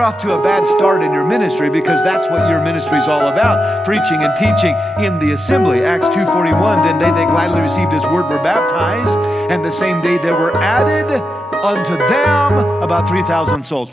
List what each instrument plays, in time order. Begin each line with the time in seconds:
Already playing: santur A#4 C#5 D#5
0.00 tabla na
0.27 santur G#4, tabla na
0.38 santur G#4
0.44 santur G#4
0.51 santur G#4
0.57 santur G#4
0.62 santur G#4
0.70 santur G#4
0.79 santur F#4, tabla tin
1.07 tabla na
1.33 tabla tin
1.59 tabla na
1.86 santur F#5, tabla te
2.12 santur E5, tabla na
2.37 santur D#5, tabla na, tabla ge
2.87 santur G#5
2.91 santur F#5, tabla te
3.17 santur E5, tabla na
3.43 santur D#5, tabla na, tabla ge
3.95 santur F#5, tabla te
4.20 santur E5, tabla na
4.45 santur D#5, tabla na, tabla ge
4.96 tabla na, tabla ge
5.23 tabla ge
5.48 santur F#4, tabla tin, tabla ge
5.74 tabla na
6.01 santur E4, tabla na
6.27 santur D#4
6.51 santur C#4, tabla tin, tabla ge
6.77 santur D#4
7.03 santur E4, tabla na, tabla ge
7.28 santur D#4, tabla ge
7.53 santur C#4, tabla na, tabla ge
7.78 tabla ge
8.04 santur D#5, tabla te
8.28 santur C#5, tabla te
8.54 santur B4, tabla na
8.79 santur A#4, tabla tin, tabla ge
9.04 santur G#4, tabla na, tabla ge
9.78 santur D#5, tabla te
10.03 santur C#5, tabla te
10.28 santur B4, tabla na
10.53 santur A#4, tabla tin, tabla ge
10.77 santur G#4, tabla na, tabla ge
11.52 santur D#5, tabla te
11.75 santur C#5, tabla te
12.00 santur B4, tabla na
12.24 santur A#4, tabla tin, tabla ge
12.49 santur G#4, tabla na, tabla ge
12.98 tabla na, tabla ge
13.23 tabla ge
13.47 santur B4, tabla tin, tabla ge